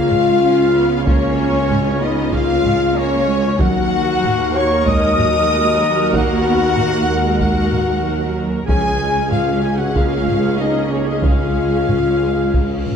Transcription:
Already playing: C#2 A#3 C#4 F4 F5
0.11 G#3, taiko low-mid
0.43 C#4
0.74 B3
1.06 A#3 C#4 C#5, taiko
1.69 G#3, taiko low-mid
2.01 B3 D#4 D#5
2.31 A#3 F4 F5, taiko
2.63 G#3, taiko low-mid
2.95 A#3 C#4 C#5
3.27 G#3
3.60 D#2 D#3 F#3 F#4 A#4 F#5, taiko
4.23 A#3, taiko low-mid
4.54 C#5 C#6
4.86 G#3 D#5 D#6, taiko
5.18 F#3, taiko low-mid
5.51 G#3
5.82 F#3
6.13 A#3 F#4 F#5, taiko
6.46 B3
6.77 A#3, taiko low-mid
7.09 G#3
7.40 F#4 F#5, taiko
7.73 taiko low-mid
8.05 F#3
8.67 C#2 F3 C#4 G#4 G#5, taiko
8.99 G#3
9.30 F4 F5, taiko low-mid
9.61 G#4 G#5
9.78 F#4 F#5
9.93 A#3 F4 F5, taiko
10.25 G#3, taiko low-mid
10.56 A#3 D#4 D#5
10.60 D#5
10.90 C#4 C#5
11.06 D#4 D#5
11.22 G#3 F4 F5, taiko, cymbal swell
11.89 taiko low-mid
12.54 taiko
12.86 taiko low-mid

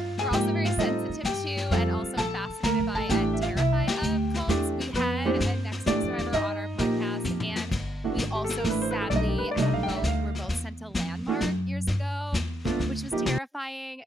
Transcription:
Already playing: G2 F4 F5
0.18 G#4 G#5, snare
0.31 G#2 F3 A#3 D#4 G4 G5, snare, hi-hat pedal
0.65 F4 F5, snare
0.77 A2 G3 C4 D#4 F4 A4 D#5, brush sweep, snare
1.09 muted upright bass stroke
1.23 G2 G5, snare, hi-hat pedal
1.28 G4
1.57 snare
1.70 F2 G3 C4 F4 A4 F5, snare
2.02 muted upright bass stroke
2.17 A#1 A4 A5, brush sweep, snare
2.49 muted upright bass stroke
2.63 D2 A#4 A#5, snare, hi-hat pedal
2.79 A#1
2.94 A1 A4 A5
3.09 A1 E3 A3 D4 G4 G5, snare, hi-hat pedal
3.33 E5
3.41 F4 F5, snare
3.55 C2 E4 E5, brush sweep, snare
3.87 G4 G5, snare, ride
4.02 D2, hi-hat pedal
4.34 snare
4.47 E2 E3 A3 D4 G4, snare, hi-hat pedal
4.80 snare
4.94 F2 B3 B4, brush sweep, snare
5.25 E3 A3 C4 D4 G4 C5
5.40 G2, snare, hi-hat pedal
5.72 snare
5.86 A2 E3 A3 D4 G4 D5, snare, hi-hat pedal
6.02 F2
6.18 E2, snare
6.33 G2 D#4 D#5, brush sweep, snare
6.78 A#2 F3 A#3 D#4 G4, snare, hi-hat pedal
7.24 F2, hi-hat pedal, mid tom
7.40 mid tom
7.56 snare
7.71 G1, brush sweep, kick, snare, crash
8.04 E3 A3 D4 F#4
8.17 G#1, snare, hi-hat pedal
8.35 G4
8.44 A4
8.49 snare
8.58 A#4
8.64 A1 E3 A3 D4 E4, snare, hi-hat pedal
8.70 B4
8.82 C5
8.91 B4
9.01 A4
9.10 B1 G3 A3 D4 D#4 D5, brush sweep, snare
9.16 D#5
9.28 G4
9.38 B4, muted upright bass stroke
9.51 D5
9.56 C2 G3 A3 D4 D#4, snare, hi-hat pedal
9.62 D#5
9.71 B1 F5
9.83 A1 G5
9.88 snare
9.96 E5
10.02 D2, snare, hi-hat pedal
10.08 F5
10.35 snare
10.48 E2, brush sweep, snare
10.94 F2, snare, hi-hat pedal
11.26 E3 A3 D4 F#4, muted upright bass stroke
11.41 F#2, snare, hi-hat pedal
11.87 G2, brush sweep, snare
12.33 E2, snare, hi-hat pedal
12.65 A3 B3 D4 F4, kick, snare
12.79 D2, snare
13.11 F3 A#3 D#4 G4, muted upright bass stroke
13.25 C2, snare

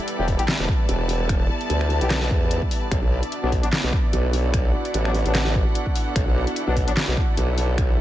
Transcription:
Already playing: G3 B3 E4 A4 B4 D5 G5
0.08 closed hi-hat
0.19 E1 B3 E4 G4 A5
0.28 kick, open hi-hat
0.39 B3 E4 G4, closed hi-hat
0.48 snare, clap, closed hi-hat
0.59 E1
0.68 kick
0.89 E1, closed hi-hat
1.09 open hi-hat
1.29 finger snap, kick, closed hi-hat
1.61 closed hi-hat
1.70 D2, closed hi-hat
1.81 finger snap
1.90 open hi-hat
2.01 B1 B3 E4 G4, closed hi-hat
2.10 snare, clap, closed hi-hat
2.31 E2, kick
2.51 closed hi-hat
2.62 kick
2.71 open hi-hat
2.91 B1 D4 E4 F#4 D5, finger snap, kick, closed hi-hat
3.03 B1
3.17 A4
3.23 closed hi-hat
3.32 closed hi-hat
3.43 B1 F#3 B3 D4
3.52 kick, open hi-hat
3.63 F#3 B3 D4, closed hi-hat
3.73 snare, clap, closed hi-hat
3.84 B1
3.93 F#5, kick
4.13 B1, closed hi-hat
4.33 open hi-hat
4.54 finger snap, kick, closed hi-hat
4.85 closed hi-hat
4.94 A1, closed hi-hat
5.05 F#3 B3 D4, finger snap
5.14 open hi-hat
5.26 A1 F#3 B3 D4, closed hi-hat
5.35 snare, clap, closed hi-hat
5.55 kick
5.75 closed hi-hat
5.86 kick
5.96 open hi-hat
6.16 B1, finger snap, kick, closed hi-hat
6.27 B1
6.47 closed hi-hat
6.56 closed hi-hat
6.67 B1 F#3 B3 D4
6.77 kick, open hi-hat
6.88 F#3 B3 D4, closed hi-hat
6.97 snare, clap, closed hi-hat
7.08 B1
7.17 kick
7.37 B1, closed hi-hat
7.58 open hi-hat
7.78 finger snap, kick, closed hi-hat

